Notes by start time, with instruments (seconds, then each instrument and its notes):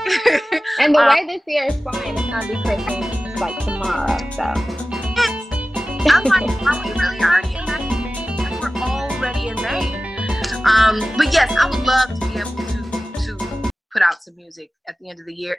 Already playing: trumpet A4
1.69 fm bass G1, clean electric guitar D4, kick, muted conga, maracas
1.93 clean electric guitar C#5, snare, muted conga, low agogo, maracas
2.05 fm bass G1, clean electric guitar C#4 A#4, maracas
2.16 clean electric guitar B4, kick, snare, high conga, low agogo, maracas
2.29 clean electric guitar B3 D4
2.41 clean electric guitar G4, maracas
2.53 fm bass G2, clean electric guitar A3 B4
2.65 fm bass F#1, clean electric guitar A4, kick, snare, muted conga, low agogo, maracas
2.78 clean electric guitar G4, snare
2.86 clean electric guitar B3 F#4, high conga, maracas
3.01 clean electric guitar E4, snare, low agogo
3.12 clean electric guitar A3 F#4, kick, high conga, maracas
3.25 clean electric guitar A3
3.35 clean electric guitar A3, muted clean electric guitar stroke, snare, muted conga, low agogo, maracas
3.48 clean electric guitar F#4, maracas
3.57 fm bass E1, clean electric guitar D4 G4, kick, snare, muted conga, maracas
3.68 clean electric guitar A4
3.75 clean electric guitar G4
3.83 clean electric guitar F#4, snare, muted conga, low agogo, maracas
3.94 fm bass E1, clean electric guitar C#4, muted clean electric guitar stroke, maracas
4.08 clean electric guitar C#4, kick, snare, high conga, low agogo, maracas
4.19 clean electric guitar B3
4.31 maracas
4.43 fm bass C#2, clean electric guitar A3
4.55 fm bass D2, kick, snare, muted conga, low conga, low agogo, maracas
4.68 snare
4.78 clean electric guitar B3, high conga, maracas
4.92 clean electric guitar G4, snare, low agogo
5.02 clean electric guitar A3 F#4, kick, high conga, maracas
5.16 clean electric guitar G4, snare
5.27 clean electric guitar A3 A4, muted conga, low conga, low agogo, maracas
5.40 maracas
5.51 fm bass G1, clean electric guitar D4 B4, kick, muted conga, maracas
5.74 clean electric guitar G4, snare, muted conga, low agogo, maracas
5.87 fm bass G1, clean electric guitar C#4 F#4, maracas
5.99 clean electric guitar G4, kick, snare, high conga, low agogo, maracas
6.10 clean electric guitar B3 A4
6.24 snare, maracas
6.34 fm bass G1, clean electric guitar A3 B4
6.46 fm bass F#1, clean electric guitar A4, kick, snare, muted conga, low agogo, maracas
6.59 clean electric guitar G4, snare
6.70 clean electric guitar B3 F#4, high conga, maracas
6.83 clean electric guitar E4, snare, low agogo
6.95 clean electric guitar A3 F#4, kick, snare, high conga, maracas
7.08 clean electric guitar A3
7.19 clean electric guitar A3 D4, snare, low agogo, maracas
7.32 clean electric guitar F#4, maracas
7.43 fm bass E1, muted clean electric guitar stroke, kick, snare, muted conga, maracas
7.55 clean electric guitar F#4
7.67 clean electric guitar E4, snare, muted conga, low agogo, maracas
7.79 fm bass E1, clean electric guitar C#4 F#4, snare, maracas
7.90 clean electric guitar G4, kick, snare, high conga, low agogo, maracas
8.05 clean electric guitar B3
8.14 clean electric guitar E4, snare, maracas
8.27 fm bass E2, clean electric guitar A3 G4, maracas
8.38 fm bass D2, clean electric guitar F#4, kick, snare, muted conga, low conga, low agogo, maracas
8.51 clean electric guitar A4, snare
8.61 fm bass C#2, clean electric guitar B3, high conga, maracas
8.75 clean electric guitar G4, snare, low agogo
8.85 fm bass B1, clean electric guitar A3 F#4, kick, snare, high conga, maracas
8.99 clean electric guitar A3
9.09 fm bass A1, clean electric guitar A3 D4, snare, muted conga, low conga, low agogo, maracas
9.23 clean electric guitar F#4, maracas
9.33 fm bass G1, clean electric guitar D4 G4, kick, snare, muted conga, maracas
9.47 clean electric guitar A4
9.57 clean electric guitar B4, snare, low agogo, maracas
9.69 fm bass G1, clean electric guitar C#4 C#5, snare, maracas
9.80 clean electric guitar B4, kick, snare, high conga, low agogo, maracas
9.93 clean electric guitar G3 D4
10.04 clean electric guitar G4
10.18 fm bass G2, clean electric guitar A3 B4
10.29 fm bass F#1, clean electric guitar A4, kick, snare, low agogo, maracas
10.42 clean electric guitar G4, snare
10.52 clean electric guitar B3 F#4, high conga, maracas
10.65 clean electric guitar E4, snare, low agogo
10.76 clean electric guitar F#4, kick, snare, high conga, maracas
10.91 clean electric guitar A3
11.00 clean electric guitar A3 D4, snare, muted conga, low agogo, maracas
11.14 clean electric guitar F#4, maracas
11.24 fm bass E1, clean electric guitar D4 G4, kick, muted conga, maracas
11.48 clean electric guitar E5, snare, muted conga, low agogo, maracas
11.61 fm bass E1, clean electric guitar C#4 C#5, maracas
11.72 clean electric guitar D5, kick, snare, high conga, low agogo, maracas
11.86 clean electric guitar B3 B5
11.98 maracas
12.09 fm bass E2, clean electric guitar A3
12.21 fm bass D2, kick, snare, muted conga, low conga, low agogo, maracas
12.35 snare
12.44 clean electric guitar B3, high conga, maracas
12.57 snare, low agogo
12.68 clean electric guitar A3, kick, high conga, maracas
12.82 snare
12.92 clean electric guitar A3, snare, muted conga, low conga, low agogo, maracas
13.05 maracas
13.14 fm bass G1, clean electric guitar D4, kick, muted conga, maracas
13.39 snare, muted conga, low agogo, maracas
13.51 fm bass G1, clean electric guitar C#4, maracas
13.64 kick, snare, high conga, low agogo, maracas